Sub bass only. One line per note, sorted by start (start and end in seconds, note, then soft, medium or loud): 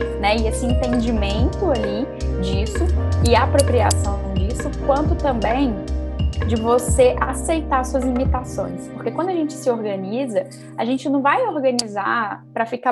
0.00 0.37 C2 loud
0.38 0.69 C2 loud
0.70 1.15 A#1 loud
1.16 1.74 C2 loud
2.21 2.52 C2 loud
2.75 2.97 D2 medium
2.98 4.02 F2 medium
4.04 4.35 C2 loud
4.37 5.73 A#1 medium
5.87 6.35 C2 medium
6.33 6.54 F2 medium
6.88 8.22 C2 medium